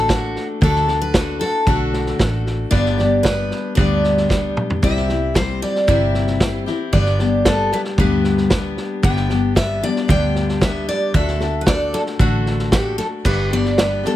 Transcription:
Already playing: A1 A4
0.08 A3 D4 F#4 A4, kick, snare, hi-hat pedal
0.36 snare
0.61 D2 D3 A3 D4 F#4 A4, kick, snare
0.75 snare
0.87 D4 F#4 A4, snare
1.02 B4
1.14 A3 D4 F#4 A4, kick, snare, hi-hat pedal
1.39 D4 F#4 A4, snare
1.67 B1 D3 A3 D4 F#4 A4, kick, snare
1.93 snare
2.06 snare
2.19 A1 A3 D4 F#4 A4, kick, snare, hi-hat pedal
2.46 snare
2.71 G1 G2 D3 G3 B3 D4 G4 D5, kick, snare
2.86 snare
2.98 G3 B3 D4 G4, snare
3.23 G3 B3 D4 G4 B4, kick, snare, hi-hat pedal
3.51 snare
3.75 D2 G2 D3 G3 B3 D4 G4 D5, kick, snare
4.04 snare
4.17 snare
4.29 G3 B3 D4 G4, kick, snare, hi-hat pedal
4.57 mid tom
4.70 floor tom
4.82 C2 C3 G3 C4 E4 G4 E5, kick, snare
4.97 snare
5.08 C4 E4 G4, snare
5.34 G3 C4 E4 G4 C5, kick, snare, hi-hat pedal
5.62 D5, snare
5.75 snare
5.87 G1 C3 G3 C4 E4 G4 E5, kick, snare
6.14 snare
6.27 snare
6.40 G3 C4 E4 G4, kick, snare, hi-hat pedal
6.66 C4 E4 G4, snare
6.92 G1 G2 D3 G3 B3 D4 G4 D5, kick, snare
7.06 snare
7.19 G3 B3 D4 G4, snare
7.45 G3 B3 D4 G4 A4, kick, snare, hi-hat pedal
7.71 B4, snare
7.85 snare
7.97 D2 G2 D3 G3 B3 D4 G4 B4, kick, snare
8.24 snare
8.37 snare
8.50 G3 B3 D4 G4, kick, snare, hi-hat pedal
8.77 snare
9.03 G1 G2 D3 G3 B3 D4 G4 G5, kick, snare
9.16 snare
9.29 G3 B3 D4 G4, snare
9.55 G3 B3 D4 G4 E5, kick, snare, hi-hat pedal
9.81 G3 B3 D4 G4 D5, snare
9.96 snare
10.08 D2 G2 D3 G3 B3 D4 G4 G5, kick, snare
10.35 snare
10.49 snare
10.61 G3 B3 D4 G4 E5, kick, snare, hi-hat pedal
10.88 D5, snare
11.14 D2 D3 A3 D4 F#4 A4 E5, kick, snare
11.28 snare
11.40 D4 F#4 A4, snare
11.61 B4
11.66 A3 D4 F#4 A4 D5, kick, snare, hi-hat pedal
11.93 A4, snare
12.06 snare
12.19 A1 D3 A3 D4 F#4 A4, kick, snare
12.46 snare
12.59 snare
12.71 A3 D4 F#4 G4 A4, kick, snare, hi-hat pedal
12.98 A4, snare
13.24 G1 G2 D3 G3 B3 D4 G4 B4, kick, snare, crash
13.51 G3 B3 D4 G4 D5, snare
13.65 snare
13.78 G3 B3 D4 G4 B4, snare, hi-hat pedal
14.03 G3 B3 D4 G4 A4, snare

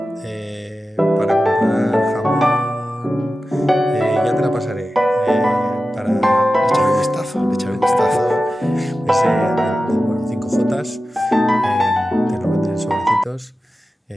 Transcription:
Already playing: E5
0.98 E3 G3 D4 E4 G4 B4 E5
1.29 G4 D5 E5 G5
1.46 A4 A5
1.61 A2 G3 C#4
1.93 A4 C#5 E5 A5
2.24 D3 F#3 C#4 C#5 F#5 A5 C#6
2.41 D5 F#5 A5 D6
3.04 D3 F#3 C#4
3.51 C#3 D3 F#3
3.69 F#4 C#5 D5 F#5
4.01 E4 E5
4.16 F#4 C#5 D5 F#5
4.32 D3 F#3 C#4
4.96 B4 D5 F#5 B5
5.27 B2 A3 D4 A4 D5 F#5 A5
5.44 B4 D5 F#5 B5
6.07 A2 G3 C4
6.23 C5 G5 A5 C6
6.55 B4 E5 G5 B5
6.70 D3 F#3 C4 C5 F#5 A5 C6
7.34 G2 F#3 B3
7.82 B4 F#5 G5 B5
7.99 A4 D5 F#5 A5
8.14 F#4 B4 D5 F#5
8.30 A4 D5 F#5 A5
8.61 C#3 E3 B3
9.09 B4 E5 G5 B5
9.24 F#2 E3 A#3 A#4 E5 F#5 A#5
9.41 F#4 C#5 D5 F#5
9.57 A#4 E5 F#5 A#5
9.88 B2 A3 D4
10.52 B2 A3 D4
11.16 G5
11.31 B2 A3 D#4 A5
11.49 B5
11.64 G#5
11.80 A5
11.96 F#5
12.11 B2 A3 D#4
12.43 E3 G3 D4
12.91 A#5
13.07 B5

